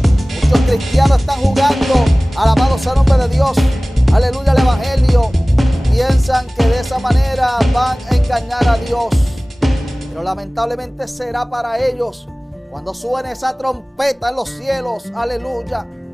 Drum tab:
HH |xxoxxxoxxxoxxxox|xxxxxxxxxxxxxxxx|xxxxxxxxxxxxxxxx|xxxxxxxxxxxxxxxx|
SH |xx-xxx-xxx-xxx-x|----------------|----------------|----------------|
SD |---ro-------oooo|----o-------o---|----o-------o---|----o-------o---|
BD |o---o---o-------|o---o---o---o---|o---o---o---o---|o---o---o---o---|

HH |xxxxxxxxxxxxxxxx|----------------|----------------|
SH |----------------|----------------|----------------|
SD |----o-------o---|----------------|----------------|
BD |o---o---o---o---|----------------|----------------|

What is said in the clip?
Muchos cristianos están jugando, alabado sea el nombre de Dios. Aleluya al Evangelio. Piensan que de esa manera van a engañar a Dios. Pero lamentablemente será para ellos cuando suene esa trompeta en los cielos, aleluya.